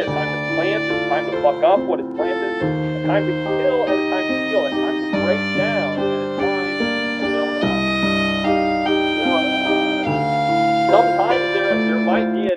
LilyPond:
<<
  \new Staff \with { instrumentName = "Violin" } { \time 6/8 \key c \dorian \tempo 4. = 48 d''4. c''8 r8 a'8 | c''4. ees''4. | d''4 c''8 d''4 d''8 | ees''4 f''8 g''4. |
f''4. d''4 r8 | }
  \new Staff \with { instrumentName = "Upright piano" } { \time 6/8 \key c \dorian d,8 a,8 <f' a'>8 <f' a'>8 c'8 <f' a'>8 | ees,8 ees8 <ees' g'>8 <ees' g'>8 c'8 <ees' g'>8 | g,8 d8 <d' g'>8 <d' g'>8 bes8 <d' g'>8 | c,8 g,8 <ees' g'>8 <ees' g'>8 c'8 <ees' g'>8 |
d,8 a,8 <f' c''>8 <f' c''>8 a8 <f' c''>8 | }
>>